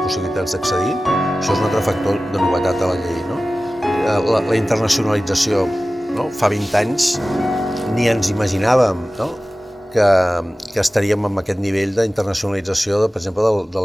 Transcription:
Already playing: D3 F#3 D4 F#4 C#5 D5 C#6 D6
0.24 D4
0.63 F#4 D5 D6
1.05 F#1 F#2 C#5 C#6
1.48 F3 B4 B5
1.94 C#4
2.38 F4 A#4 A#5
2.88 C#4
3.37 F4
3.82 F#2 G#4 G#5
4.38 F3
4.93 C#4
5.51 F4
6.09 C#4
6.78 F4
7.14 F#1
7.19 C#2
7.24 F#3
7.28 A#3 C#4
7.38 F#4 F#5

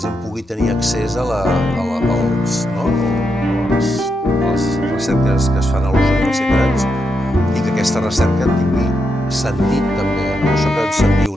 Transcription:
0.02 F2 F3 A3 C4 F4
0.58 A#1 A#2 D3 F3 A#3 D4 F4
1.44 F1 F2 D3 F3 A#3 C4 D4 F4
1.74 A#3
2.00 A#1 A#2 D3 F3 A#3 D4 F4
2.29 F3
2.83 A#1 A#2 D#3 G3 A#3 D#4 G4
3.42 D4
3.69 A#1 A#2 D#3 G3 A#3 D#4 G4
3.83 D#4
3.99 G4
4.23 A#1 A#2 D#3 G3 A#3 D#4
4.27 G4
4.42 F4
4.54 D4
4.83 E4
5.08 C2 C3 G3 A#3 C4 E4
5.12 E4
5.93 G1 G2 C3 G3 A#3 C4 D4 E4
6.22 C4
6.48 C2 C3 G3 A#3 C4 E4
6.53 E4
6.79 G3
7.32 F2 A#2 D3 F3 A3 D4 F4
7.37 F4
8.17 F2 D3 F3 A#3 D4 F4
8.45 F2 C3 F3 G3 A3 F4 G4
8.72 C2 C3 G3 A3 F4 G4
9.57 G1 G2 D3 G3 A#3 D4 G4
9.63 A#3
9.89 D4
10.42 D2 D3 G3 A#3 D4 G4
10.47 D#4
10.97 G1 G2 D3 G3 A#3 D4 G4
11.01 D4

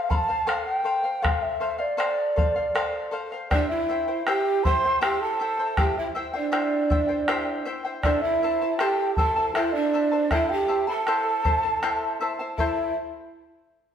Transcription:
Already playing: F5
0.10 A4 C5 F5 B5, bombo low
0.15 A5
0.29 C5 F5
0.47 A4 C5 F5, bombo rim
0.66 G5
0.84 A4 C5 F5
1.04 C5 F5
1.22 A4 C5 F5, bombo rim, bombo low
1.42 E5
1.60 A4 C5 F5, bombo rim
1.78 C5 D5 F5
1.97 A4 C5 F5, bombo rim
2.18 bombo rim
2.36 A4 C5 F5, bombo rim, bombo low
2.56 C5 F5
2.75 A4 C5 F5, bombo rim
3.11 A4 C5 F5
3.32 C5 F5, bombo rim
3.50 D4 E4 G4 C5 D5 E5 G5, bombo rim, bombo low
3.68 E4 E5
3.89 E4 C5 E5 G5
4.08 E4 C5 G5
4.26 E4 G4 C5 E5 G5, bombo rim
4.64 E4 C5 E5 G5 C6, bombo low
4.84 E4 C5 G5
5.01 E4 G4 C5 E5 G5, bombo rim
5.21 A4 A5
5.40 E4 C5 E5 G5
5.59 E4 C5 G5
5.77 E4 G4 C5 E5 G5, bombo rim, bombo low
5.97 E4 E5
6.15 E4 C5 E5 G5
6.33 D4 E4 C5 D5 G5
6.52 E4 G4 C5 E5 G5, bombo rim
6.90 E4 C5 E5 G5, bombo low
7.08 E4 C5 G5
7.28 E4 G4 C5 E5 G5, bombo rim
7.65 E4 C5 E5 G5
7.85 E4 C5 G5
8.03 D4 E4 A4 C5 D5 E5 A5, bombo rim, bombo low
8.21 E4 E5
8.43 E4 C5 E5 A5
8.62 E4 C5 A5
8.78 E4 G4 A4 C5 E5 G5 A5, bombo rim
9.15 E4 A4 C5 E5 A5, bombo low
9.20 A5
9.36 E4 C5 A5
9.54 E4 A4 C5 E5 A5, bombo rim
9.73 D4 D5
9.94 E4 C5 E5 A5
10.12 E4 C5 A5
10.31 E4 A4 C5 E5 A5, bombo rim, bombo low
10.50 G4 G5
10.68 E4 C5 E5 A5
10.87 E4 A4 C5 A5 B5
10.93 A5
11.07 E4 A4 C5 E5 A5, bombo rim
11.45 E4 C5 E5 A5, bombo rim, bombo low
11.63 E4 C5 A5
11.82 E4 A4 C5 E5 A5, bombo rim
12.01 bombo rim
12.21 E4 C5 E5 A5
12.39 E4 C5 A5
12.58 E4 A4 C5 E5 A5, bombo low

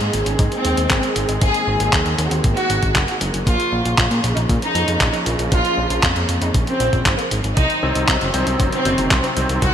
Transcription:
Already playing: D#3 G#3 A#3 C4 D#4 G#4
0.01 G#2, closed hi-hat
0.13 G#1, closed hi-hat
0.26 G#1 C#4, closed hi-hat
0.39 G#2, kick, closed hi-hat
0.52 C4, closed hi-hat
0.65 D#2, closed hi-hat
0.77 D#2, closed hi-hat
0.90 G#1, kick, clap, closed hi-hat
1.03 C4, closed hi-hat
1.16 G#1, closed hi-hat
1.29 G#1, closed hi-hat
1.42 G#1 G#4, kick, closed hi-hat
1.54 closed hi-hat
1.67 G#1
1.80 G#1, closed hi-hat
1.93 D#2 G#4, kick, clap, closed hi-hat
2.06 D#2, closed hi-hat
2.18 D#2, closed hi-hat
2.31 D#2 F#4, closed hi-hat
2.44 G#1, kick, closed hi-hat
2.57 F#4, closed hi-hat
2.70 G#1, closed hi-hat
2.83 G#1, kick, closed hi-hat
2.95 F#1, kick, clap, closed hi-hat
3.08 F#4, closed hi-hat
3.21 F#1, closed hi-hat
3.34 F#1, closed hi-hat
3.47 A#1 C#3 F3 F4, kick, closed hi-hat
3.60 closed hi-hat
3.72 A#1
3.85 A#1, closed hi-hat
3.98 A#1 F4, kick, clap, closed hi-hat
4.11 A#2, closed hi-hat
4.24 A#1, closed hi-hat
4.37 A#1 D#4, closed hi-hat
4.49 A#2, kick, closed hi-hat
4.62 D#4, closed hi-hat
4.75 F2, closed hi-hat
4.88 F2, closed hi-hat
5.01 A#1, kick, clap, closed hi-hat
5.14 D#4, closed hi-hat
5.26 A#1, closed hi-hat
5.39 A#1, closed hi-hat
5.52 A#1 F4, kick, closed hi-hat
5.65 closed hi-hat
5.77 A#1
5.90 A#1, closed hi-hat
6.03 F2 F4, kick, clap, closed hi-hat
6.16 F2, closed hi-hat
6.29 F2, closed hi-hat
6.42 F2 D#4, closed hi-hat
6.54 A#1, kick, closed hi-hat
6.67 C4, closed hi-hat
6.80 A#1, closed hi-hat
6.93 A#1, kick, closed hi-hat
7.06 G#1, kick, clap, closed hi-hat
7.18 A#3, closed hi-hat
7.31 G#1, closed hi-hat
7.44 G#1, closed hi-hat
7.57 C2 D#3 F#3 C4 D#4, kick, closed hi-hat
7.70 closed hi-hat
7.83 C2 C3 F#3 C4 D#4 C5
7.95 C2, closed hi-hat
8.08 C2 D#4, kick, clap, closed hi-hat
8.21 F#1, closed hi-hat
8.34 C2 C3 F#3 C4 D#4 C5, closed hi-hat
8.47 C2 C#4, closed hi-hat
8.60 F#1, kick, closed hi-hat
8.72 C4, closed hi-hat
8.85 F#1 C3 F#3 C4 D#4 C5, closed hi-hat
8.98 F#1, closed hi-hat
9.11 C2, kick, clap, closed hi-hat
9.24 C4, closed hi-hat
9.36 C2 C3 F#3 C4 D#4 C5, closed hi-hat
9.49 C2, closed hi-hat
9.62 C2 F#4, kick, closed hi-hat

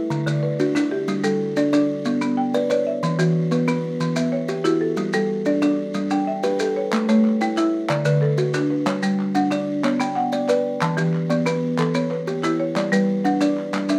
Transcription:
Already playing: E4 E5
0.10 D3, maracas
0.26 D3 D5, maracas
0.43 B4
0.60 D4 F#4, maracas
0.75 D4 E4 F#4, maracas
0.91 G4
1.08 G3, maracas
1.24 G3 A4, maracas
1.57 D4 D5, maracas
1.73 D4 D5, maracas
2.05 B3, maracas
2.21 B3, maracas
2.37 G5
2.54 B4 D5, maracas
2.70 B4 C#5 D5, maracas
2.87 E5
3.03 E3, maracas
3.19 E3 F#4, maracas
3.51 B3 B4, maracas
3.68 B3 B4, maracas
4.00 E3, maracas
4.16 B3 E5, maracas
4.32 C#5
4.48 G4, maracas
4.64 E4 F#4 G4, maracas
4.81 A4
4.97 G3, maracas
5.13 G3 A4, maracas
5.45 D4 D5, maracas
5.62 D4 D5, maracas
5.94 G3, maracas
6.10 D4 G5, maracas
6.27 E5
6.43 G4 B4, maracas
6.59 G4 A4 B4, maracas
6.76 C#5
6.92 A3, clap, maracas
7.09 A3 C#5, maracas
7.25 clap
7.41 E4 G5, maracas
7.57 E4 E5, clap, maracas
7.89 D3 D5, clap, maracas
8.05 D3 B4, maracas
8.22 A4, clap
8.38 F#4, maracas
8.54 D4 F#4, clap, maracas
8.70 B4
8.86 G3 C#5, clap, maracas
9.03 G3, maracas
9.19 clap
9.35 D4 F#5, maracas
9.51 D4 D5, clap, maracas
9.84 B3 C#5, clap, maracas
10.00 B3 G5, maracas
10.16 F#5, clap
10.32 D5, maracas
10.48 B4 D5, clap, maracas
10.81 E3 A5, clap, maracas
10.97 E3 G4, maracas
11.14 clap
11.30 B3 D5, maracas
11.46 B3 B4, clap, maracas
11.78 E3 A4, clap, maracas
11.95 B3 C#5, maracas
12.11 B4, clap
12.27 G4, maracas
12.43 E4 G4, clap, maracas
12.60 C#5
12.76 G3 D5, clap, maracas
12.92 G3 B4, maracas
13.24 D4 F#5, maracas
13.41 D4 D5, maracas
13.58 clap
13.73 G3, clap, maracas
13.89 D4 E5, clap, maracas

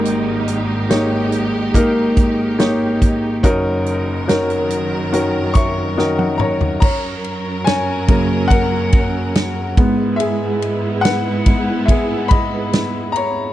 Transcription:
Already playing: G#1 G#2 G#3 A#3 D#4 F#4 G4 A#4 D#5
0.05 closed hi-hat
0.48 closed hi-hat
0.89 A#3 D#4 G4 C#5, snare, closed hi-hat
1.32 closed hi-hat
1.74 A#3 D#4 G4 A#4, kick, closed hi-hat
2.17 kick, closed hi-hat
2.58 A#3 D#4 G4 C#5, snare, closed hi-hat
3.02 kick, closed hi-hat
3.43 F#1 F#2 D#3 F#3 C#4 D#4 F#4 A#4, kick, closed hi-hat
3.86 closed hi-hat
4.27 C#4 D#4 F#4 A#4, snare, closed hi-hat
4.50 closed hi-hat
4.70 closed hi-hat
5.12 D#3 C#4 F#4 A#4, closed hi-hat
5.54 C#5 E5 C#6, kick, closed hi-hat
5.97 D#3 C#4 F#4 A#4 D#5, snare
6.18 F#5, high tom
6.39 C#5 A#5, mid tom
6.61 floor tom
6.80 F#2 F#3 C#4 A#4 C#5 A#5, kick, crash
7.24 ride
7.64 C#5 G#5, snare, ride
8.08 F#2 C#3 A#3, kick, ride
8.48 A#4 F#5, kick, ride
8.92 kick, ride
9.35 snare, ride
9.77 G#2 G#3 B3 E4, kick, ride
10.16 G#4 E5, ride
10.62 ride
11.01 F#5, snare, ride
11.05 B4
11.46 G#2 G#3 B3, kick, ride
11.86 G#4 E5, kick, ride
12.28 D#5 B5, kick, ride
12.73 snare, ride
13.12 A#5, ride
13.17 C#5

